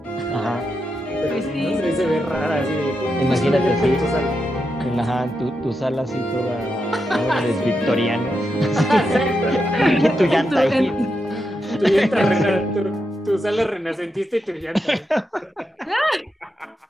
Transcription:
X:1
M:6/8
L:1/16
Q:3/8=79
K:Ab
V:1 name="Violin"
f3 e g2 f2 e2 c d | e2 d2 B2 c2 d2 c2 | g3 f a2 g2 f2 c2 | B8- B2 z2 |
f3 e g2 f2 e2 c d | e2 d2 B2 c4 c2 | g3 f a2 g2 c2 B2 | A8- A2 z2 |
A2 z8 z2 |]
V:2 name="Violin"
A12 | B6 A6 | c6 B6 | G8- G z3 |
B12- | B6 A6- | A6 B6 | c6 f2 e2 d2 |
C2 z8 z2 |]
V:3 name="Cello"
F3 E G2 F2 E2 C D | E2 D2 B,2 C2 D2 C2 | G3 F A2 G2 F2 C2 | B,8- B,2 z2 |
F3 E G2 F2 E2 C D | E2 D2 B,2 C4 C2 | G3 F A2 G2 C2 B,2 | A,8- A,2 z2 |
A,2 z8 z2 |]
V:4 name="Grand piano"
A,,2 [CEA]6 [CEA]4 | G,,2 [B,EB]4 A,,2 [CEA]4 | F,,2 [CFA]4 D,,2 [B,FA]4 | E,,2 [B,EG]6 [B,EG]4 |
A,,2 [CEA]6 [CEA]4 | G,,2 [B,EB]4 A,,2 [A,Ec]4 | F,,2 [A,Ac]4 E,,2 [B,Ed]4 | A,,2 [A,Ec]6 [A,Ec]4 |
[A,,A,Ece]2 z8 z2 |]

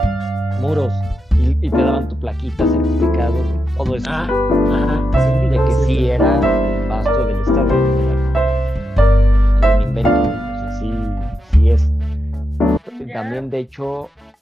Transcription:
X:1
M:4/4
L:1/8
Q:"Swing" 1/4=94
K:C
V:1 name="Grand piano"
[df]3 z4 z | z4 z [GB]3 | [ce] [Ac]2 [_Bd] [ce]2 [Bd]2 | [Gc]2 [ce]2 [_Bd]2 [ce] [df]- |
[df]3 z4 z |]
V:2 name="Grand piano"
z4 z [A,B,DF] z2 | [E,_A,B,_E] [F,=A,C=E]2 z3 [F,A,B,D]2 | z3 [E,G,_B,D]3 z [E,G,B,C]- | [E,G,_B,C]2 z4 z [F,A,=B,D] |
z6 z [^F,A,B,D] |]
V:3 name="Upright bass" clef=bass
G,,3 z D,,4 | D,,4 G,,,4 | C,,4 G,,,4 | C,,3 G,, G,,,2- (3G,,, C,, D,, |
G,,,3 z D,,4 |]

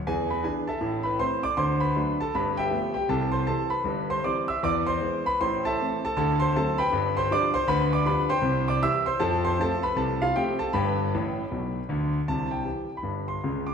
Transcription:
X:1
M:4/4
L:1/16
Q:"Swing" 1/4=157
K:C
V:1 name="Grand piano"
[^G^g]2 [Bb]2 [Gg]2 [Aea]4 [Bb]2 [cc']2 [dd']2 | [cc']2 [Bb]4 [Aa]2 [Bb]2 [Geg]4 [Gg]2 | [Aa]2 [cc']2 [Aa]2 [Bb]4 [cc']2 [dd']2 [ee']2 | [dd']2 [cc']4 [Bb]2 [cc']2 [Aea]4 [Aa]2 |
[Aa]2 [cc']2 [Aa]2 [Bgb]4 [cc']2 [dd']2 [cc']2 | [Bb]2 [dd']2 [Bb]2 [cgc']4 [dd']2 [ee']2 [cc']2 | [Aa]2 [cc']2 [Aa]2 [Bb]2 [Aa]2 [Ff]2 [Gg]2 [Aa]2 | [Bgb]12- [Bgb]2 z2 |
a2 g4- g b3 c'4 d'2 |]
V:2 name="Grand piano" clef=bass
[E,,E,]4 [E,B,D]4 [A,,,A,,]4 [E,A,C]4 | [D,,D,]4 [^F,A,D]4 [G,,,G,,]4 [=F,A,B,]4 | [C,,C,]4 [E,G,C]4 [G,,,G,,]4 [E,G,C]4 | [E,,E,]4 [E,^G,B,]4 [A,,,A,,]4 [E,A,C]4 |
[D,,D,]4 [^F,A,C]4 [G,,,G,,]4 [=F,G,D]4 | [D,,D,]4 [F,G,D]4 [C,,C,]4 [E,G,E]4 | [F,,F,]4 [F,A,C]4 [C,,C,]4 [F,A,C]4 | [G,,,G,,]4 [A,,,A,,]4 [B,,,B,,]4 [D,,D,]4 |
[C,,C,]4 [E,G,G]4 [G,,,G,,]4 [_D,,_D,]4 |]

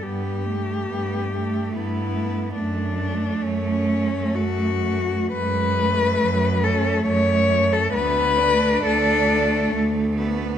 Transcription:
X:1
M:3/4
L:1/16
Q:1/4=69
K:D
V:1 name="Cello"
G8 E4 | D4 C4 F4 | [K:Bdor] B6 A2 c3 A | B4 A4 z4 |]
V:2 name="Cello"
B,2 A,2 B,2 A,2 B,4 | A,12 | [K:Bdor] G,4 F,2 C2 A,4 | B,2 D6 A,2 B,2 |]
V:3 name="Cello"
z2 A,4 A,4 A,2 | A,2 A,4 A,4 A,2 | [K:Bdor] z2 A,4 A,4 A,2 | A,2 A,4 A,4 A,2 |]
V:4 name="Cello" clef=bass
G,,4 G,,4 G,,4 | F,,4 F,,4 F,,4 | [K:Bdor] F,,4 F,,4 F,,4 | D,,4 D,,4 D,,4 |]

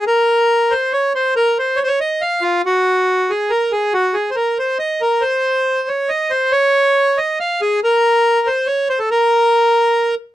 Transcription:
X:1
M:3/4
L:1/16
Q:1/4=140
K:Bbm
V:1 name="Accordion"
B6 c2 d2 c2 | B2 c2 d/2 c/2 d e2 f2 F2 | G6 A2 B2 A2 | G2 A3/2 c/2 B2 c2 e2 B2 |
c6 d2 e2 c2 | d6 e2 f2 A2 | B6 c2 d2 c =A | B8- B2 z2 |]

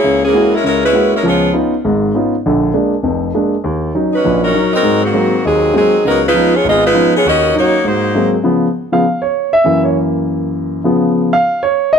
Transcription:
X:1
M:4/4
L:1/8
Q:"Swing" 1/4=200
K:Dbmix
V:1 name="Saxophone section"
[B,_FAd] [_F,B,DA]2 [A,DFB] [A,DFB] [A,DFc]2 [A,DFB] | [CFAd]2 z6 | z8 | z3 [G,DEc]2 [G,DEB]2 [G,=CEB]- |
[G,=CEB] [E,B,CG]3 [G,CEA]2 [G,CEA]2 | [G,CEB] [A,EFc]2 [CFAd] [CFAe] [A,EFc]2 [CFAd] | [DGBe]2 [B,EGd]2 [B,EG=c]3 z | z8 |
z8 | z8 |]
V:2 name="Grand piano"
z8 | z8 | z8 | z8 |
z8 | z8 | z8 | z3 f2 d2 _f- |
_f d z6 | z3 f2 d2 e |]
V:3 name="Grand piano" clef=bass
D,,2 [A,B,_FG] z D,,2 [A,B,FG] z | [D,,F,]2 [CDEF] z [A,,,A,,]2 [CDEF] z | [B,,,=D,]2 [A,B,=D] z [F,,,F,,]2 [A,B,D] z | E,,2 [G,DE] z [B,,,B,,]2 [G,DE] z |
A,,2 [G,A,B,=C] z E,,2 [G,A,B,C] z | D,,2 [F,CDE] z A,,,2 [F,CDE] z | E,,2 [G,DE] z A,,2 [G,A,B,=C] z | [D,F,C] z2 [D,F,C] z4 |
[G,,_F,B,]8 | [D,F,C]3 z4 z |]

